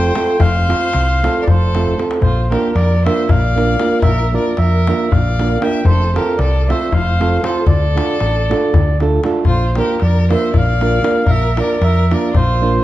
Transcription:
Already playing: F1 A3 C4 F4 A4 C5 G5
0.05 darbuka tek
0.15 A3 C4 F4 A4, darbuka tek
0.28 darbuka tek
0.39 F1 C5 F5, darbuka dum
0.55 darbuka tek
0.69 A3 C4 F4 A4, darbuka tek
0.93 C2, darbuka tek
1.09 darbuka tek
1.23 A3 C4 F4 A4, darbuka tek
1.36 darbuka tek
1.42 A#4 D5
1.48 F1 A4 C5, darbuka dum
1.61 darbuka tek
1.75 A3 C4 F4 A4, darbuka tek
1.87 darbuka dum
1.98 A3 C4 F4 A4, darbuka tek
2.11 darbuka tek
2.21 A#1 F4 C5, darbuka dum
2.50 A#3 D4 F4 G4 A#4, darbuka tek
2.75 F2 A#4 D5, darbuka tek
3.05 A#3 D4 F4 A#4 C5 E5, darbuka tek
3.29 A#1 D5 F5, darbuka dum
3.56 A#3 D4 F4 A#4, darbuka tek
3.69 darbuka tek
3.80 A#3 D4 F4 A#4, darbuka tek
3.91 darbuka tek
4.02 A#1 A#4 E5, darbuka dum
4.32 A#3 D4 F4 A#4 D5
4.57 F2 A#4 E5, darbuka tek
4.87 A#3 D4 F4 A#4, darbuka tek
5.11 A#1 D5 F5, darbuka dum
5.39 A#3 D4 F4 A#4, darbuka tek
5.51 darbuka tek
5.61 A#3 D4 F4 A#4 E5 G5, darbuka tek
5.73 darbuka tek
5.84 F1 A4 C5, darbuka dum
6.14 A3 C4 F4 G4 A4 A#4, darbuka tek
6.38 C2 A4 D5, darbuka tek
6.68 A3 C4 F4 A4 C5 E5, darbuka tek
6.92 F1 C5 F5, darbuka dum
7.20 A3 C4 F4 A4, darbuka tek
7.33 darbuka tek
7.43 A3 C4 F4 A4 C5, darbuka tek
7.56 darbuka tek
7.67 D2 A4 D5, darbuka dum
7.82 darbuka tek
7.95 A3 D4 F4 A4, darbuka tek
8.10 darbuka tek
8.20 A1, darbuka tek
8.50 A3 D4 F4 A4, darbuka tek
8.64 darbuka tek
8.74 D2, darbuka dum
9.00 A3 D4 F4 A4, darbuka tek
9.12 darbuka tek
9.24 A3 D4 F4 A4, darbuka tek
9.35 darbuka tek
9.45 A#1 F4, darbuka dum
9.49 C5
9.75 A#3 D4 F4 G4 A#4, darbuka tek
10.00 F2 A#4 D5, darbuka tek
10.30 A#3 D4 F4 A#4 C5 E5, darbuka tek
10.54 A#1 D5, darbuka dum
10.58 F5
10.81 A#3 D4 F4 A#4, darbuka tek
10.93 darbuka tek
11.03 A#3 D4 F4 A#4, darbuka tek
11.16 darbuka tek
11.26 A#1 A#4 E5, darbuka dum
11.57 A#3 D4 F4 A#4 D5, darbuka tek
11.81 F2 A#4 E5, darbuka tek
12.11 A#3 D4 F4 A#4 D5, darbuka tek
12.34 A#1 F4 C5, darbuka dum
12.62 A#3 D4 F4 A#4
12.74 darbuka tek

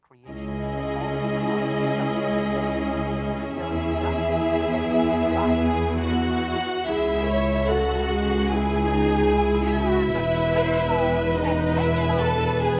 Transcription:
0.29 C#2 C#4 E4 G#4 D#5
3.56 E2 E4 G#4 E5
4.37 B3
5.59 G#4 G#5
6.02 F#4 F#5
6.85 C#2 E4 G#4 E5
7.26 C#5
7.67 F#4 A4 F#5
8.09 G#4
8.49 E4 G#4 G#5
8.91 D#4
9.33 E4
9.73 E4 F#4 E5
10.14 E1 E2 B4
11.36 D#4 D#5
11.77 E4 E5
12.18 A4 A5
12.60 G#4 B4 G#5

